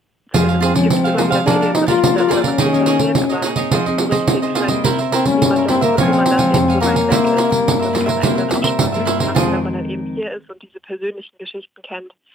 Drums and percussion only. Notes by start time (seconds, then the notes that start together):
0.34 pandeiro
0.49 pandeiro
0.62 pandeiro
0.75 pandeiro
0.90 pandeiro
1.05 pandeiro
1.18 pandeiro
1.32 pandeiro
1.47 pandeiro
1.62 pandeiro
1.75 pandeiro
1.88 pandeiro
2.04 pandeiro
2.18 pandeiro
2.31 pandeiro
2.44 pandeiro
2.58 pandeiro
2.74 pandeiro
2.86 pandeiro
2.99 pandeiro
3.15 pandeiro
3.29 pandeiro
3.42 pandeiro
3.56 pandeiro
3.71 pandeiro
3.86 pandeiro
3.98 pandeiro
4.12 pandeiro
4.27 pandeiro
4.43 pandeiro
4.55 pandeiro
4.68 pandeiro
4.84 pandeiro
4.99 pandeiro
5.12 pandeiro
5.25 pandeiro
5.42 pandeiro
5.56 pandeiro
5.68 pandeiro
5.82 pandeiro
5.98 pandeiro
6.13 pandeiro
6.26 pandeiro
6.39 pandeiro
6.54 pandeiro
6.70 pandeiro
6.83 pandeiro
6.96 pandeiro
7.12 pandeiro
7.27 pandeiro
7.38 pandeiro
7.52 pandeiro
7.68 pandeiro
7.82 pandeiro
7.95 pandeiro
8.09 pandeiro
8.23 pandeiro
8.38 pandeiro
8.51 pandeiro
8.64 pandeiro
8.79 pandeiro
8.94 pandeiro
9.07 pandeiro
9.20 pandeiro
9.36 pandeiro